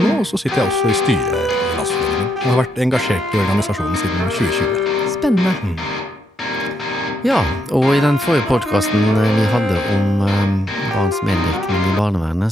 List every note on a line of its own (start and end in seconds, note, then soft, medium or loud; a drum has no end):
0.48 0.62 G3 medium
0.48 0.62 B3 medium
0.48 0.62 F4 medium
0.48 1.10 G4 loud
0.48 0.62 G#4 loud
0.89 1.08 G3 medium
0.89 1.09 B3 medium
0.89 1.09 F4 loud
0.89 1.09 G#4 loud
1.09 muted overdriven electric guitar stroke medium
1.13 1.35 G4 medium
1.33 1.72 B4 loud
1.49 1.74 G3 medium
1.49 1.74 B3 medium
1.49 1.74 F4 medium
1.49 1.73 G#4 loud
1.74 2.32 G4 medium
1.90 2.17 G3 medium
1.90 2.18 B3 medium
1.90 2.18 F4 medium
1.90 2.18 G#4 medium
2.36 2.53 G4 loud
2.41 2.52 G3 medium
2.41 2.52 B3 loud
2.41 2.52 F4 medium
2.41 2.52 G#4 loud
2.93 3.06 C3 medium
2.93 3.06 G3 medium
2.93 3.06 A#3 medium
2.93 3.06 D#4 medium
2.93 3.54 F4 loud
3.33 3.53 C3 medium
3.33 3.53 G3 medium
3.33 3.53 A#3 medium
3.33 3.54 D#4 medium
3.54 3.75 F4 medium
3.54 muted overdriven electric guitar stroke soft
3.78 4.16 D#4 medium
3.94 4.19 C3 medium
3.94 4.19 G3 medium
3.94 4.19 A#3 medium
3.94 4.18 D#4 medium
4.19 4.40 A#3 loud
4.35 4.62 C3 medium
4.35 4.62 G3 medium
4.35 5.55 G3 loud
4.35 4.63 A#3 medium
4.35 4.63 D#4 medium
4.86 5.03 C3 medium
4.86 5.03 G3 medium
4.86 5.03 A#3 medium
4.86 5.02 D#4 medium
5.37 5.50 C3 medium
5.37 5.51 G3 medium
5.37 5.51 A#3 medium
5.37 5.51 D#4 medium
5.78 5.98 C3 medium
5.78 5.98 G3 medium
5.78 5.98 A#3 medium
5.78 5.98 D#4 medium
5.99 muted overdriven electric guitar stroke soft
6.39 6.64 C3 medium
6.39 6.63 G3 medium
6.39 6.63 A#3 loud
6.39 6.63 D#4 medium
6.80 7.07 C3 medium
6.80 7.07 G3 medium
6.80 7.07 A#3 medium
6.80 7.07 D#4 medium
7.31 7.48 C3 medium
7.31 7.47 G3 medium
7.31 7.47 A#3 medium
7.31 7.47 D#4 medium
7.82 7.95 C3 medium
7.82 7.95 G3 medium
7.82 7.96 A#3 medium
7.82 7.96 D#4 medium
7.82 8.44 F4 loud
8.22 8.42 C3 medium
8.22 8.42 G3 medium
8.22 8.42 A#3 medium
8.22 8.42 D#4 loud
8.43 8.67 F4 medium
8.43 muted overdriven electric guitar stroke soft
8.65 9.05 D#4 loud
8.84 9.08 C3 medium
8.84 9.08 G3 medium
8.84 9.08 A#3 medium
8.84 9.08 D#4 loud
9.07 9.29 A#3 loud
9.24 9.51 C3 medium
9.24 9.52 G3 medium
9.24 9.52 A#3 medium
9.24 10.45 C4 loud
9.24 9.52 D#4 medium
9.76 9.92 C3 medium
9.76 9.92 G3 medium
9.76 9.92 A#3 medium
9.76 9.92 D#4 loud
10.27 10.40 C3 medium
10.27 10.40 G3 medium
10.27 10.41 A#3 medium
10.27 10.41 D#4 medium
10.68 10.87 C3 medium
10.68 10.87 G3 medium
10.68 10.88 A#3 medium
10.68 10.88 D#4 medium
10.89 11.09 G4 loud
10.89 muted overdriven electric guitar stroke soft
11.12 11.34 F4 medium
11.29 11.53 C3 medium
11.29 11.53 G3 medium
11.29 11.53 A#3 medium
11.29 11.53 D#4 medium
11.33 11.51 D#4 medium
11.53 11.74 G4 medium
11.69 11.96 C3 medium
11.69 11.96 G3 medium
11.69 11.97 A#3 medium
11.69 11.97 D#4 loud
11.69 11.95 F4 loud
11.94 11.99 D#4 medium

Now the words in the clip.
nå, og så sitter jeg også i styret i Landsforeningen. Jeg har vært engasjert i organisasjonen siden 2020. Spennende. Mm. Ja, og i den forrige podkasten eh, vi hadde om barns medvirkning i barnevernet,